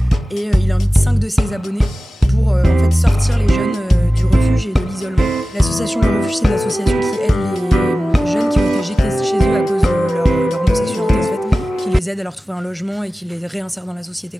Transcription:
0.11 kick medium
0.11 cross-stick medium
0.11 closed hi-hat medium
0.37 closed hi-hat medium
0.53 0.93 G1 medium
0.53 kick loud
0.53 closed hi-hat medium
0.80 closed hi-hat soft
0.95 1.19 G1 medium
0.95 kick medium
0.95 closed hi-hat medium
1.38 kick loud
1.38 cross-stick loud
1.38 closed hi-hat medium
1.64 closed hi-hat soft
1.80 kick medium
1.80 cross-stick medium
1.80 open hi-hat medium
2.22 2.62 C2 loud
2.22 kick loud
2.22 closed hi-hat loud
2.64 3.04 E2 medium
2.64 2.85 C4 medium
2.64 2.85 E4 medium
2.64 2.85 G4 medium
2.64 2.85 C5 medium
2.64 kick medium
2.64 closed hi-hat medium
2.91 closed hi-hat soft
3.07 3.46 G1 medium
3.07 kick loud
3.07 cross-stick loud
3.07 closed hi-hat medium
3.32 closed hi-hat soft
3.48 3.69 C4 medium
3.48 3.69 E4 medium
3.48 3.70 G4 medium
3.48 3.70 C5 medium
3.48 kick medium
3.48 closed hi-hat medium
3.73 muted clean electric guitar stroke soft
3.73 closed hi-hat soft
3.90 4.31 A1 medium
3.90 kick loud
3.90 closed hi-hat medium
4.17 closed hi-hat soft
4.32 4.57 A1 medium
4.32 4.54 C4 medium
4.32 4.54 E4 medium
4.32 4.54 A4 medium
4.32 4.55 C5 medium
4.32 kick medium
4.32 closed hi-hat medium
4.75 kick loud
4.75 cross-stick loud
4.75 closed hi-hat medium
5.01 closed hi-hat soft
5.18 5.38 C4 medium
5.18 5.39 E4 medium
5.18 5.39 A4 medium
5.18 5.39 C5 medium
5.18 kick medium
5.18 open hi-hat medium
5.60 5.85 E2 medium
5.60 6.43 E4 medium
5.60 kick loud
5.60 closed hi-hat loud
6.01 6.28 G2 medium
6.01 6.22 B3 medium
6.01 6.23 E4 medium
6.01 6.23 G4 medium
6.01 6.23 B4 medium
6.01 kick medium
6.01 closed hi-hat medium
6.29 closed hi-hat medium
6.44 6.70 B2 medium
6.44 6.70 A4 loud
6.44 kick loud
6.44 cross-stick loud
6.44 closed hi-hat medium
6.70 7.11 G4 medium
6.70 closed hi-hat soft
6.86 7.07 B3 medium
6.86 7.07 E4 medium
6.86 7.08 G4 medium
6.86 7.08 B4 loud
6.86 kick medium
6.86 cross-stick medium
6.86 closed hi-hat medium
7.13 7.34 A4 medium
7.13 closed hi-hat medium
7.29 7.55 G2 medium
7.29 7.60 G4 medium
7.29 kick loud
7.29 closed hi-hat medium
7.56 8.02 F#4 medium
7.56 closed hi-hat soft
7.71 7.87 G2 medium
7.71 7.92 B3 medium
7.71 7.92 D4 medium
7.71 7.93 G4 medium
7.71 7.93 B4 medium
7.71 kick medium
7.71 closed hi-hat medium
8.00 8.16 E4 medium
8.14 8.79 D4 loud
8.14 kick loud
8.14 cross-stick loud
8.14 closed hi-hat medium
8.40 closed hi-hat soft
8.56 8.76 B3 medium
8.56 8.77 D4 medium
8.56 8.77 G4 medium
8.56 8.77 B4 medium
8.56 kick medium
8.56 cross-stick medium
8.56 open hi-hat medium
8.99 9.24 C3 medium
8.99 9.87 G4 loud
8.99 kick loud
8.99 closed hi-hat loud
9.40 9.66 E3 medium
9.40 9.61 C4 medium
9.40 9.61 E4 medium
9.40 9.61 G4 medium
9.40 9.62 C5 medium
9.40 kick medium
9.40 closed hi-hat medium
9.67 closed hi-hat medium
9.83 10.08 G2 medium
9.83 10.12 C5 loud
9.83 kick loud
9.83 cross-stick loud
9.83 closed hi-hat loud
10.09 10.54 B4 loud
10.09 closed hi-hat soft
10.25 10.46 C4 medium
10.25 10.46 E4 medium
10.25 10.46 G4 medium
10.25 10.46 C5 medium
10.25 kick medium
10.25 closed hi-hat medium
10.50 10.69 C5 loud
10.50 muted clean electric guitar stroke soft
10.50 closed hi-hat soft
10.67 10.93 A2 medium
10.67 10.84 B4 loud
10.67 kick loud
10.67 closed hi-hat medium
10.86 10.97 B4 medium
10.94 11.36 A4 loud
10.94 closed hi-hat medium
11.09 11.24 A2 medium
11.09 11.30 C4 medium
11.09 11.30 E4 medium
11.09 11.30 A4 medium
11.09 11.30 C5 medium
11.09 kick medium
11.09 closed hi-hat medium
11.37 11.48 G4 medium
11.48 11.55 G4 medium
11.48 kick loud
11.53 11.99 F#4 loud
11.53 cross-stick loud
11.53 closed hi-hat medium
11.79 closed hi-hat soft
11.93 11.99 C4 medium
11.93 11.99 E4 medium
11.93 11.99 A4 medium
11.93 11.99 C5 medium
11.93 kick medium
11.93 cross-stick medium
11.93 open hi-hat medium

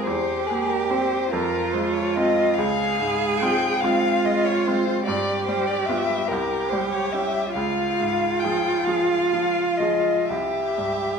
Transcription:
0.05 1.29 E2 medium
0.05 1.32 G4 medium
0.05 0.48 C5 medium
0.46 1.16 A#3 soft
0.46 0.71 G#4 medium
0.69 0.92 A#4 medium
0.90 1.28 C4 soft
0.90 1.29 G4 soft
0.90 1.33 C5 medium
1.31 2.55 F2 medium
1.31 2.60 F4 medium
1.31 1.74 A#4 medium
1.73 2.41 G#3 soft
1.73 1.95 C5 medium
1.93 2.17 C#5 medium
2.16 2.54 C4 soft
2.16 2.55 F4 soft
2.16 2.55 D#5 medium
2.54 3.38 F5 medium
2.58 5.03 C#2 medium
2.58 3.86 G#4 medium
2.99 3.66 G#2 soft
3.39 3.79 G#3 soft
3.39 3.79 C4 soft
3.39 3.79 F4 soft
3.39 3.82 G5 medium
3.81 4.22 G#3 soft
3.81 4.22 C4 soft
3.81 4.22 F4 soft
3.81 5.05 F4 medium
3.81 4.27 F5 medium
4.25 4.66 G#3 soft
4.25 4.47 D#5 medium
4.45 4.68 C#5 medium
4.66 5.03 G#3 soft
4.66 5.03 C4 soft
4.66 5.04 F4 soft
4.66 5.05 C5 medium
5.06 6.26 G2 medium
5.06 6.26 G4 medium
5.06 5.46 D5 medium
5.46 6.13 G3 soft
5.46 5.68 C5 medium
5.67 5.88 D5 medium
5.86 6.26 B3 soft
5.86 6.26 F4 soft
5.86 6.29 E5 medium
6.28 7.52 C2 medium
6.28 7.53 G4 medium
6.28 6.71 A#4 medium
6.69 7.39 G3 soft
6.69 6.90 C5 medium
6.91 7.14 C#5 medium
7.12 7.51 C#4 soft
7.12 7.52 E4 soft
7.12 7.53 E5 medium
7.54 10.24 C#2 soft
7.54 10.31 F4 medium
7.54 8.41 F5 medium
8.00 8.69 G#2 soft
8.39 8.86 G5 medium
8.44 8.84 F3 soft
8.44 8.84 F4 soft
8.44 8.84 G#4 soft
8.84 9.29 F3 soft
8.84 9.29 F4 soft
8.84 9.29 G#4 soft
8.84 9.79 F5 medium
9.33 9.78 F3 soft
9.77 10.24 F3 soft
9.77 10.25 F4 soft
9.77 10.27 D#5 medium
9.82 10.25 G#4 soft
10.26 11.19 G4 soft
10.26 11.19 E5 medium
10.30 11.19 C2 soft
10.78 11.19 G2 soft

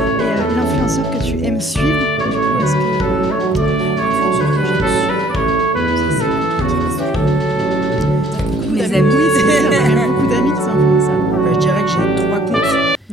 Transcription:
0.00 0.17 A1 medium
0.00 0.19 A3 medium
0.00 0.21 C#5 medium
0.05 snare soft
0.17 0.35 E3 medium
0.17 0.37 G3 medium
0.17 0.35 C#4 medium
0.17 0.42 B4 medium
0.17 snare soft
0.35 0.80 E2 medium
0.35 1.19 E3 medium
0.35 snare soft
0.40 1.21 A4 medium
0.48 snare soft
0.60 0.77 E3 soft
0.60 0.77 C#4 medium
0.60 snare soft
0.69 snare soft
0.77 1.02 A1 medium
0.77 kick medium
0.77 snare soft
0.90 snare soft
1.02 1.17 E3 soft
1.02 1.17 C#4 medium
1.02 snare soft
1.13 snare soft
1.20 1.50 E2 medium
1.20 kick medium
1.41 1.54 E3 soft
1.41 1.55 C#4 medium
1.58 snare soft
1.74 1.98 D2 medium
1.74 2.13 A3 medium
1.74 2.14 D5 loud
1.74 kick medium
1.99 snare soft
2.17 2.60 A1 medium
2.17 2.26 A3 medium
2.17 2.26 C#5 medium
2.17 snare soft
2.24 2.34 B3 medium
2.24 2.36 D5 medium
2.30 2.61 A3 medium
2.30 snare soft
2.35 2.64 C#5 medium
2.41 snare soft
2.59 2.81 D2 medium
2.59 3.00 F#3 medium
2.59 3.02 B4 medium
2.59 snare soft
2.72 snare soft
2.83 snare soft
2.92 snare soft
3.00 3.30 A1 medium
3.00 3.33 F#3 medium
3.00 3.32 A4 medium
3.00 kick medium
3.22 snare soft
3.31 3.47 A3 medium
3.31 3.47 C#5 medium
3.37 3.54 F#3 medium
3.37 3.53 D4 medium
3.37 snare soft
3.54 3.77 D2 medium
3.54 3.96 A3 medium
3.54 4.00 D5 medium
3.54 kick medium
3.67 snare soft
3.77 3.95 F#3 medium
3.77 3.94 D4 medium
3.77 snare soft
3.96 4.39 A1 medium
3.96 4.40 A3 medium
3.96 4.42 C#5 medium
3.96 snare soft
4.09 snare soft
4.19 4.37 F#3 medium
4.19 4.36 D4 medium
4.19 snare soft
4.37 4.60 D2 medium
4.37 4.47 F#3 medium
4.37 4.47 B4 medium
4.37 snare soft
4.45 4.57 A3 medium
4.45 4.58 C#5 medium
4.51 4.80 G3 medium
4.51 snare soft
4.56 4.80 B4 loud
4.60 4.76 F#3 medium
4.60 4.76 D4 medium
4.60 snare soft
4.73 snare soft
4.78 5.09 A1 medium
4.78 5.11 F#3 medium
4.78 5.11 A4 loud
4.78 kick medium
4.99 5.13 F#3 medium
4.99 5.14 D4 medium
4.99 snare soft
5.09 5.26 G3 medium
5.09 5.26 B4 medium
5.18 snare soft
5.28 5.34 B3 medium
5.28 5.37 D5 medium
5.33 5.57 A1 medium
5.33 5.75 A3 medium
5.33 5.74 C#5 medium
5.33 kick medium
5.47 snare soft
5.58 snare soft
5.75 6.19 E2 medium
5.75 6.17 E3 medium
5.75 6.22 B4 loud
5.75 snare soft
5.87 snare soft
6.00 snare soft
6.17 6.40 A1 medium
6.17 6.62 E3 medium
6.17 6.62 A4 medium
6.17 snare soft
6.30 snare soft
6.40 snare soft
6.49 snare soft
6.58 6.88 E2 medium
6.58 6.97 C#3 medium
6.58 6.98 F#4 medium
6.58 kick medium
6.79 snare soft
6.97 7.14 E3 medium
6.97 7.16 E3 medium
6.97 7.14 C#4 medium
6.97 7.16 G4 medium
6.97 snare soft
7.14 7.37 D2 medium
7.14 8.60 F#3 medium
7.14 8.60 A4 medium
7.14 kick medium
7.26 snare soft
7.39 snare soft
7.48 snare soft
7.56 7.99 A1 medium
7.56 snare soft
7.70 snare soft
7.81 snare soft
7.91 snare soft
7.97 8.20 D2 medium
7.97 kick medium
7.97 snare soft
8.23 snare soft
8.32 snare soft
8.39 8.70 A1 medium
8.39 kick medium
8.51 snare soft
8.61 snare soft
8.76 8.83 F#3 soft
8.76 8.83 D4 soft
8.76 snare soft
8.92 9.17 D2 loud
8.92 12.49 F#3 medium
8.92 12.52 D4 medium
8.92 9.77 A4 medium
8.92 9.79 C#5 loud
9.36 9.78 A1 medium
9.76 10.00 D2 medium
9.76 10.56 F#4 medium
9.76 10.59 B4 medium
10.18 10.48 A1 medium
10.56 11.27 F#4 medium
10.56 11.31 A4 medium
10.72 10.96 D2 medium
11.14 11.57 A1 loud
11.28 11.40 E4 medium
11.32 11.39 G4 medium
11.37 11.98 D4 medium
11.37 12.00 F#4 medium
11.55 11.79 D2 medium
11.96 12.27 A1 loud
11.96 12.36 D4 medium
11.96 12.36 G4 medium
12.50 12.75 A1 loud
12.50 12.95 E3 medium
12.50 12.95 C#4 medium
12.50 12.63 A4 medium
12.50 12.64 D5 loud
12.61 12.73 C#5 medium
12.61 12.73 E5 medium
12.71 12.95 B4 medium
12.71 12.95 D5 loud

